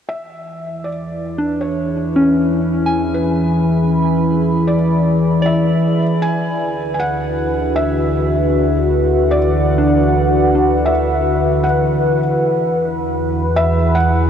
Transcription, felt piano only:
0.08 0.89 E5 medium
0.84 1.65 D5 medium
1.61 3.21 C#5 medium
3.14 4.75 B4 medium
4.68 5.49 D5 medium
5.46 6.01 E5 medium
6.22 6.93 G#5 medium
6.94 7.02 G#5 medium
7.00 7.74 F#5 medium
7.76 9.36 E5 medium
9.31 10.91 D5 medium
10.86 11.66 E5 medium
11.64 12.18 F#5 medium
13.56 13.96 E5 medium
13.95 14.30 F#5 medium

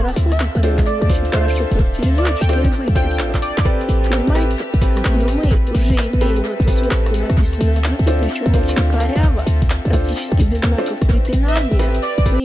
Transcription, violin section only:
0.00 3.61 C4 medium
0.00 3.62 F4 medium
0.00 3.62 A4 medium
0.00 3.62 E5 medium
3.65 12.40 C4 medium
3.65 5.50 G4 medium
3.65 7.34 B4 medium
3.65 11.06 E5 medium
5.51 11.05 A4 medium
7.37 11.06 F4 medium
11.09 12.40 G4 medium
11.09 12.40 B4 medium
11.09 12.40 E5 medium

